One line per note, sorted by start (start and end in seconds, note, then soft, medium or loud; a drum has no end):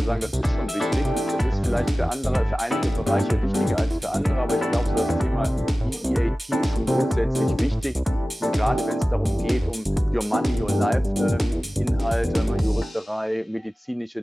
0.09 0.17 A2 loud
0.09 tambourine soft
0.21 0.31 C2 soft
0.21 open hi-hat loud
0.21 shaker medium
0.33 0.41 C2 medium
0.33 closed hi-hat medium
0.33 tambourine medium
0.33 shaker soft
0.44 0.53 C2 loud
0.44 0.59 E3 medium
0.44 0.59 A3 medium
0.44 0.59 C4 medium
0.44 0.62 D4 medium
0.44 0.59 D4 medium
0.44 0.63 E4 medium
0.44 0.59 G4 medium
0.44 0.63 A4 loud
0.44 kick loud
0.44 closed hi-hat medium
0.44 tambourine medium
0.44 shaker soft
0.57 tambourine soft
0.68 0.91 E5 medium
0.68 open hi-hat loud
0.68 shaker medium
0.80 0.90 E3 medium
0.80 0.91 A3 medium
0.80 0.91 C4 medium
0.80 1.04 D4 medium
0.80 0.91 D4 medium
0.80 1.04 E4 medium
0.80 0.91 G4 medium
0.80 1.05 A4 loud
0.80 tambourine medium
0.80 shaker soft
0.92 1.03 E3 medium
0.92 1.03 A3 medium
0.92 1.03 C4 medium
0.92 1.03 D4 medium
0.92 1.03 G4 medium
0.92 1.37 G5 medium
0.92 kick loud
0.92 snare loud
0.92 closed hi-hat medium
0.92 tambourine medium
0.92 shaker soft
1.04 1.12 C3 loud
1.04 1.14 E3 medium
1.04 1.14 A3 medium
1.04 1.15 C4 medium
1.04 1.15 D4 medium
1.04 1.15 G4 medium
1.04 closed hi-hat medium
1.04 tambourine soft
1.16 1.38 E3 medium
1.16 1.38 A3 medium
1.16 1.38 C4 medium
1.16 1.38 D4 medium
1.16 1.39 G4 medium
1.16 open hi-hat loud
1.16 shaker medium
1.28 muted clean electric guitar stroke medium
1.28 tambourine medium
1.28 shaker soft
1.39 1.48 G1 loud
1.39 1.52 B3 loud
1.39 1.52 E4 loud
1.39 1.52 A4 loud
1.39 kick loud
1.39 closed hi-hat medium
1.39 tambourine medium
1.39 shaker soft
1.52 1.77 G2 loud
1.52 tambourine soft
1.63 1.86 E3 medium
1.63 1.86 A3 medium
1.63 1.86 B3 medium
1.63 1.86 D4 medium
1.63 1.86 G4 medium
1.63 muted clean electric guitar stroke soft
1.63 kick medium
1.63 open hi-hat loud
1.63 shaker medium
1.76 1.84 E1 loud
1.76 tambourine medium
1.76 shaker soft
1.87 kick loud
1.87 snare loud
1.87 closed hi-hat medium
1.87 shaker soft
2.00 2.08 E2 loud
2.00 tambourine soft
2.11 open hi-hat loud
2.11 shaker medium
2.23 2.53 G1 medium
2.23 closed hi-hat medium
2.23 tambourine medium
2.23 shaker soft
2.35 2.53 B3 medium
2.35 2.53 E4 medium
2.35 2.54 A4 loud
2.35 kick loud
2.35 closed hi-hat medium
2.35 tambourine medium
2.35 shaker soft
2.47 tambourine soft
2.59 open hi-hat loud
2.59 shaker medium
2.71 2.93 E3 medium
2.71 2.93 A3 medium
2.71 2.95 B3 medium
2.71 2.93 B3 medium
2.71 2.93 D4 medium
2.71 2.95 E4 medium
2.71 2.93 G4 loud
2.71 2.95 A4 loud
2.71 tambourine medium
2.71 shaker soft
2.83 kick loud
2.83 snare loud
2.83 closed hi-hat medium
2.83 shaker soft
2.95 3.03 E1 loud
2.95 closed hi-hat medium
2.95 tambourine soft
3.06 3.23 G2 medium
3.06 3.16 E3 medium
3.06 3.16 A3 medium
3.06 3.16 B3 medium
3.06 3.16 D4 medium
3.06 3.16 G4 loud
3.06 open hi-hat loud
3.06 shaker medium
3.18 3.32 E3 medium
3.18 3.32 A3 medium
3.18 3.32 B3 medium
3.18 3.32 D4 medium
3.18 3.32 G4 medium
3.18 muted clean electric guitar stroke medium
3.18 tambourine medium
3.18 shaker soft
3.30 3.38 G1 loud
3.30 3.42 B3 loud
3.30 3.43 E4 loud
3.30 3.43 A4 loud
3.30 kick loud
3.30 closed hi-hat medium
3.30 tambourine medium
3.30 shaker soft
3.43 3.68 G2 loud
3.43 tambourine soft
3.54 3.68 E3 medium
3.54 3.68 A3 medium
3.54 3.68 B3 medium
3.54 3.68 D4 medium
3.54 3.68 G4 medium
3.54 muted clean electric guitar stroke soft
3.54 open hi-hat loud
3.54 shaker medium
3.66 3.74 E1 loud
3.66 tambourine medium
3.66 shaker soft
3.78 kick loud
3.78 snare loud
3.78 closed hi-hat medium
3.78 tambourine medium
3.78 shaker soft
3.90 3.98 E2 loud
3.90 open hi-hat medium
3.90 tambourine soft
4.02 4.12 G1 soft
4.02 open hi-hat loud
4.02 shaker medium
4.13 4.22 G1 medium
4.13 closed hi-hat soft
4.13 tambourine medium
4.13 shaker soft
4.25 4.34 G1 loud
4.25 4.39 E3 medium
4.25 4.40 A3 medium
4.25 4.43 B3 medium
4.25 4.40 B3 medium
4.25 4.40 D4 medium
4.25 4.44 E4 medium
4.25 4.40 G4 medium
4.25 4.44 A4 loud
4.25 kick loud
4.25 closed hi-hat medium
4.25 shaker soft
4.39 tambourine soft
4.49 4.58 E3 medium
4.49 4.59 A3 medium
4.49 4.59 B3 medium
4.49 4.59 D4 medium
4.49 4.59 G4 loud
4.49 open hi-hat loud
4.49 shaker medium
4.61 4.75 E3 medium
4.61 4.75 A3 medium
4.61 4.85 B3 medium
4.61 4.75 B3 medium
4.61 4.75 D4 medium
4.61 4.86 E4 medium
4.61 4.75 G4 loud
4.61 4.86 A4 loud
4.61 tambourine medium
4.61 shaker soft
4.73 kick loud
4.73 snare loud
4.73 closed hi-hat medium
4.73 shaker soft
4.85 4.93 G1 medium
4.85 4.94 E3 medium
4.85 4.94 A3 medium
4.85 4.94 B3 medium
4.85 4.94 D4 medium
4.85 4.94 G4 loud
4.85 closed hi-hat medium
4.85 tambourine soft
4.96 5.07 E2 soft
4.96 5.07 E3 medium
4.96 5.07 A3 medium
4.96 5.07 B3 medium
4.96 5.08 D4 medium
4.96 5.08 G4 loud
4.96 open hi-hat loud
4.96 shaker medium
5.09 5.17 E2 medium
5.09 5.42 E3 loud
5.09 5.42 A3 medium
5.09 5.42 C4 medium
5.09 5.42 D4 medium
5.09 5.42 G4 loud
5.09 muted clean electric guitar stroke medium
5.09 tambourine medium
5.09 shaker soft
5.20 5.29 C2 loud
5.20 5.33 D4 loud
5.20 5.33 E4 loud
5.20 5.33 A4 loud
5.20 kick loud
5.20 closed hi-hat medium
5.20 shaker soft
5.33 5.59 C3 loud
5.33 tambourine soft
5.44 5.67 E3 medium
5.44 5.67 A3 medium
5.44 5.67 C4 medium
5.44 5.67 D4 medium
5.44 5.67 G4 medium
5.44 muted clean electric guitar stroke soft
5.44 kick medium
5.44 open hi-hat loud
5.44 shaker medium
5.57 5.65 A1 loud
5.57 tambourine medium
5.57 shaker soft
5.68 kick loud
5.68 snare loud
5.68 closed hi-hat medium
5.68 shaker soft
5.81 5.88 A2 loud
5.81 tambourine soft
5.92 open hi-hat loud
5.92 shaker medium
6.04 6.33 C2 medium
6.04 closed hi-hat soft
6.04 tambourine medium
6.04 shaker soft
6.16 6.34 D4 medium
6.16 6.34 E4 medium
6.16 6.35 A4 loud
6.16 kick loud
6.16 closed hi-hat medium
6.16 shaker soft
6.29 tambourine soft
6.40 open hi-hat loud
6.40 shaker medium
6.52 6.74 E3 medium
6.52 6.74 A3 medium
6.52 6.74 C4 medium
6.52 6.76 D4 medium
6.52 6.74 D4 medium
6.52 6.76 E4 medium
6.52 6.74 G4 medium
6.52 6.76 A4 loud
6.52 tambourine medium
6.52 shaker soft
6.63 kick loud
6.63 snare loud
6.63 closed hi-hat medium
6.63 shaker soft
6.76 6.84 A1 medium
6.76 closed hi-hat medium
6.87 7.04 C3 medium
6.87 6.97 E3 medium
6.87 6.97 A3 medium
6.87 6.97 C4 medium
6.87 6.97 D4 medium
6.87 6.97 G4 loud
6.87 open hi-hat loud
6.87 shaker medium
6.99 7.13 E3 medium
6.99 7.13 A3 medium
6.99 7.13 C4 medium
6.99 7.13 D4 medium
6.99 7.13 G4 medium
6.99 muted clean electric guitar stroke medium
6.99 tambourine medium
6.99 shaker soft
7.11 7.19 C2 loud
7.11 7.23 D4 loud
7.11 7.24 E4 loud
7.11 7.24 A4 loud
7.11 kick loud
7.11 closed hi-hat medium
7.11 shaker soft
7.23 7.49 C3 loud
7.23 tambourine soft
7.35 7.49 E3 medium
7.35 7.49 A3 medium
7.35 7.49 C4 medium
7.35 7.49 D4 medium
7.35 7.49 G4 medium
7.35 muted clean electric guitar stroke soft
7.35 open hi-hat loud
7.35 shaker medium
7.47 7.55 A1 loud
7.47 tambourine medium
7.47 shaker soft
7.59 kick loud
7.59 snare loud
7.59 closed hi-hat medium
7.59 shaker soft
7.71 7.79 A2 loud
7.83 7.93 C2 soft
7.83 open hi-hat loud
7.83 shaker medium
7.94 8.03 C2 medium
7.94 closed hi-hat medium
7.94 tambourine medium
7.94 shaker soft
8.06 8.15 C2 loud
8.06 8.21 E3 medium
8.06 8.21 A3 medium
8.06 8.21 C4 medium
8.06 8.24 D4 medium
8.06 8.21 D4 medium
8.06 8.25 E4 medium
8.06 8.21 G4 medium
8.06 8.25 A4 loud
8.06 kick loud
8.06 closed hi-hat medium
8.06 shaker soft
8.19 tambourine soft
8.30 open hi-hat loud
8.30 shaker medium
8.42 8.52 E3 medium
8.42 8.52 A3 medium
8.42 8.52 C4 medium
8.42 8.66 D4 medium
8.42 8.52 D4 medium
8.42 8.67 E4 medium
8.42 8.53 G4 medium
8.42 8.67 A4 loud
8.42 shaker soft
8.54 8.64 E3 medium
8.54 8.65 A3 medium
8.54 8.65 C4 medium
8.54 8.65 D4 medium
8.54 kick loud
8.54 snare loud
8.54 closed hi-hat medium
8.54 shaker soft
8.66 8.74 C3 loud
8.66 8.76 E3 medium
8.66 8.76 A3 medium
8.66 8.76 C4 medium
8.66 8.76 D4 medium
8.66 8.76 G4 medium
8.66 closed hi-hat medium
8.78 9.00 E3 medium
8.78 9.00 A3 medium
8.78 9.00 C4 medium
8.78 9.00 D4 medium
8.78 9.00 G4 medium
8.78 open hi-hat loud
8.78 shaker medium
8.90 muted clean electric guitar stroke medium
8.90 tambourine medium
8.90 shaker soft
9.01 9.10 G1 loud
9.01 9.14 B3 loud
9.01 9.14 E4 loud
9.01 9.14 A4 loud
9.01 kick loud
9.01 closed hi-hat medium
9.01 shaker soft
9.14 9.39 G2 loud
9.25 9.48 E3 medium
9.25 9.48 A3 medium
9.25 9.48 B3 medium
9.25 9.48 D4 medium
9.25 9.48 G4 medium
9.25 muted clean electric guitar stroke soft
9.25 kick medium
9.25 open hi-hat medium
9.25 shaker medium
9.38 9.45 E1 loud
9.38 tambourine medium
9.38 shaker soft
9.49 kick loud
9.49 snare loud
9.49 closed hi-hat medium
9.49 shaker soft
9.62 9.69 E2 loud
9.73 open hi-hat loud
9.73 shaker medium
9.85 10.15 G1 medium
9.85 closed hi-hat medium
9.85 shaker soft
9.97 10.15 B3 medium
9.97 10.15 E4 medium
9.97 10.15 F#4 medium
9.97 kick loud
9.97 closed hi-hat medium
9.97 shaker soft
10.21 open hi-hat loud
10.21 shaker medium
10.33 10.55 E3 medium
10.33 10.55 A3 medium
10.33 10.57 B3 medium
10.33 10.55 B3 medium
10.33 10.55 D4 medium
10.33 10.57 E4 medium
10.33 10.55 G4 medium
10.33 10.57 B4 medium
10.33 shaker soft
10.45 kick loud
10.45 snare loud
10.45 closed hi-hat medium
10.45 shaker soft
10.57 10.65 E1 medium
10.57 closed hi-hat medium
10.68 10.84 G2 medium
10.68 10.78 E3 medium
10.68 10.78 A3 medium
10.68 10.78 B3 medium
10.68 10.78 D4 medium
10.68 10.78 G4 loud
10.68 open hi-hat loud
10.68 shaker medium
10.80 10.94 E3 medium
10.80 10.94 A3 medium
10.80 10.94 B3 medium
10.80 10.94 D4 medium
10.80 10.94 G4 medium
10.80 muted clean electric guitar stroke medium
10.80 shaker soft
10.92 11.00 G1 loud
10.92 11.04 B3 loud
10.92 11.05 E4 loud
10.92 11.05 A4 loud
10.92 kick loud
10.92 closed hi-hat medium
10.92 shaker soft
11.05 11.30 G2 loud
11.05 closed hi-hat soft
11.16 11.30 E3 medium
11.16 11.30 A3 medium
11.16 11.30 B3 medium
11.16 11.30 D4 medium
11.16 11.30 G4 medium
11.16 muted clean electric guitar stroke soft
11.16 open hi-hat loud
11.16 shaker medium
11.28 11.36 E1 loud
11.28 closed hi-hat soft
11.28 shaker soft
11.40 kick loud
11.40 snare loud
11.40 closed hi-hat medium
11.40 shaker soft
11.52 11.60 E2 loud
11.52 closed hi-hat soft
11.63 11.74 G1 soft
11.63 open hi-hat loud
11.63 shaker medium
11.76 11.84 G1 medium
11.76 closed hi-hat medium
11.76 shaker soft
11.87 11.96 G1 loud
11.87 12.01 E3 medium
11.87 12.01 A3 medium
11.87 12.05 B3 medium
11.87 12.02 B3 medium
11.87 12.02 D4 medium
11.87 12.06 E4 medium
11.87 12.02 G4 medium
11.87 12.06 A4 loud
11.87 kick loud
11.87 closed hi-hat medium
11.87 shaker soft
12.00 snare soft
12.00 closed hi-hat soft
12.11 kick medium
12.11 open hi-hat loud
12.11 shaker medium
12.23 12.31 E1 medium
12.23 12.33 E3 medium
12.23 12.33 A3 medium
12.23 12.47 B3 medium
12.23 12.34 B3 medium
12.23 12.34 D4 medium
12.23 12.47 E4 medium
12.23 12.34 G4 medium
12.23 12.48 B4 loud
12.23 closed hi-hat soft
12.23 shaker soft
12.35 12.43 E1 medium
12.35 12.45 E3 medium
12.35 12.46 A3 medium
12.35 12.46 B3 medium
12.35 kick loud
12.35 snare loud
12.35 closed hi-hat medium
12.35 shaker soft
12.47 12.58 G2 medium
12.47 12.56 E3 medium
12.47 12.57 A3 medium
12.47 12.57 B3 medium
12.47 12.57 D4 medium
12.47 12.58 G4 medium
12.47 closed hi-hat medium
12.58 12.81 G1 loud
12.58 12.76 E3 medium
12.58 12.77 A3 medium
12.58 12.81 B3 medium
12.58 12.81 E4 medium
12.58 12.81 A4 medium
12.58 kick loud
12.58 crash medium